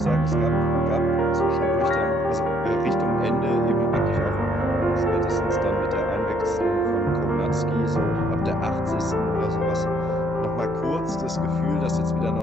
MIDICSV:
0, 0, Header, 1, 2, 480
1, 0, Start_track
1, 0, Tempo, 862069
1, 29, Time_signature, 9, 3, 24, 8
1, 2428, Tempo, 900901
1, 4348, Tempo, 934579
1, 5308, Tempo, 990099
1, 5788, Tempo, 1086957
1, 6487, End_track
2, 0, Start_track
2, 0, Title_t, "Grand piano"
2, 0, Program_c, 0, 0
2, 0, Control_c, 0, 64, 127
2, 35, Note_on_c, 0, 39, 74
2, 39, Control_c, 0, 64, 0
2, 119, Control_c, 0, 64, 127
2, 177, Note_on_c, 0, 46, 59
2, 291, Note_on_c, 0, 55, 52
2, 362, Note_off_c, 0, 46, 0
2, 416, Note_on_c, 0, 61, 53
2, 479, Note_off_c, 0, 55, 0
2, 543, Note_on_c, 0, 65, 49
2, 600, Note_off_c, 0, 61, 0
2, 661, Note_on_c, 0, 70, 65
2, 722, Note_off_c, 0, 65, 0
2, 779, Note_on_c, 0, 67, 66
2, 840, Note_off_c, 0, 70, 0
2, 903, Note_on_c, 0, 73, 64
2, 957, Note_off_c, 0, 67, 0
2, 1006, Note_on_c, 0, 67, 54
2, 1010, Note_on_c, 0, 79, 40
2, 1022, Note_on_c, 0, 85, 43
2, 1041, Note_on_c, 0, 89, 41
2, 1061, Note_on_c, 0, 94, 45
2, 1078, Note_off_c, 0, 73, 0
2, 1126, Note_on_c, 0, 73, 55
2, 1188, Note_off_c, 0, 67, 0
2, 1250, Note_on_c, 0, 67, 58
2, 1307, Note_off_c, 0, 73, 0
2, 1371, Note_on_c, 0, 70, 59
2, 1429, Note_off_c, 0, 67, 0
2, 1476, Note_on_c, 0, 65, 63
2, 1549, Note_off_c, 0, 70, 0
2, 1597, Note_on_c, 0, 55, 54
2, 1662, Note_off_c, 0, 65, 0
2, 1715, Note_on_c, 0, 46, 59
2, 1782, Note_off_c, 0, 55, 0
2, 1833, Note_on_c, 0, 55, 59
2, 1900, Note_off_c, 0, 46, 0
2, 1944, Note_on_c, 0, 46, 51
2, 2018, Note_off_c, 0, 55, 0
2, 2059, Note_on_c, 0, 55, 53
2, 2134, Note_off_c, 0, 46, 0
2, 2163, Note_off_c, 0, 39, 0
2, 2167, Note_off_c, 0, 79, 0
2, 2174, Note_off_c, 0, 85, 0
2, 2180, Note_off_c, 0, 55, 0
2, 2183, Note_off_c, 0, 89, 0
2, 2188, Note_on_c, 0, 31, 79
2, 2191, Control_c, 0, 64, 0
2, 2193, Note_off_c, 0, 94, 0
2, 2273, Control_c, 0, 64, 127
2, 2314, Note_on_c, 0, 38, 57
2, 2439, Note_on_c, 0, 58, 50
2, 2505, Note_off_c, 0, 38, 0
2, 2554, Note_on_c, 0, 60, 54
2, 2628, Note_off_c, 0, 58, 0
2, 2671, Note_on_c, 0, 65, 57
2, 2747, Note_off_c, 0, 60, 0
2, 2802, Note_on_c, 0, 69, 62
2, 2867, Note_off_c, 0, 65, 0
2, 2926, Note_on_c, 0, 70, 63
2, 2992, Note_off_c, 0, 69, 0
2, 3036, Note_on_c, 0, 72, 55
2, 3114, Note_off_c, 0, 70, 0
2, 3152, Note_on_c, 0, 70, 58
2, 3228, Note_off_c, 0, 72, 0
2, 3262, Note_on_c, 0, 72, 57
2, 3347, Note_off_c, 0, 70, 0
2, 3389, Note_on_c, 0, 70, 54
2, 3463, Note_off_c, 0, 72, 0
2, 3513, Note_on_c, 0, 69, 50
2, 3588, Note_off_c, 0, 70, 0
2, 3625, Note_on_c, 0, 65, 62
2, 3710, Note_off_c, 0, 69, 0
2, 3750, Note_on_c, 0, 58, 47
2, 3824, Note_off_c, 0, 65, 0
2, 3870, Note_on_c, 0, 38, 55
2, 3945, Note_off_c, 0, 58, 0
2, 3989, Note_on_c, 0, 58, 54
2, 4062, Note_off_c, 0, 38, 0
2, 4098, Note_on_c, 0, 38, 47
2, 4180, Note_off_c, 0, 58, 0
2, 4215, Note_on_c, 0, 58, 53
2, 4294, Note_off_c, 0, 38, 0
2, 4331, Note_off_c, 0, 31, 0
2, 4342, Note_off_c, 0, 58, 0
2, 4343, Note_on_c, 0, 33, 65
2, 4357, Control_c, 0, 64, 0
2, 4430, Control_c, 0, 64, 127
2, 4455, Note_on_c, 0, 40, 52
2, 4578, Note_on_c, 0, 55, 50
2, 4650, Note_off_c, 0, 40, 0
2, 4688, Note_on_c, 0, 60, 51
2, 4772, Note_off_c, 0, 55, 0
2, 4814, Note_on_c, 0, 64, 47
2, 4887, Note_off_c, 0, 60, 0
2, 4938, Note_on_c, 0, 69, 55
2, 5011, Note_off_c, 0, 64, 0
2, 5058, Note_on_c, 0, 67, 55
2, 5134, Note_off_c, 0, 69, 0
2, 5195, Note_on_c, 0, 72, 54
2, 5256, Note_off_c, 0, 67, 0
2, 5322, Note_on_c, 0, 67, 50
2, 5384, Note_off_c, 0, 72, 0
2, 5434, Note_on_c, 0, 72, 43
2, 5505, Note_off_c, 0, 67, 0
2, 5559, Note_on_c, 0, 67, 50
2, 5622, Note_off_c, 0, 72, 0
2, 5677, Note_on_c, 0, 69, 45
2, 5746, Note_off_c, 0, 67, 0
2, 5790, Note_on_c, 0, 64, 54
2, 5861, Note_off_c, 0, 69, 0
2, 5904, Note_on_c, 0, 55, 43
2, 5973, Note_off_c, 0, 64, 0
2, 6025, Note_on_c, 0, 40, 47
2, 6092, Note_off_c, 0, 55, 0
2, 6145, Note_on_c, 0, 55, 44
2, 6215, Note_off_c, 0, 40, 0
2, 6272, Note_on_c, 0, 40, 36
2, 6337, Note_off_c, 0, 55, 0
2, 6393, Note_on_c, 0, 55, 42
2, 6464, Note_off_c, 0, 40, 0
2, 6487, Note_off_c, 0, 33, 0
2, 6487, Note_off_c, 0, 55, 0
2, 6487, End_track
0, 0, End_of_file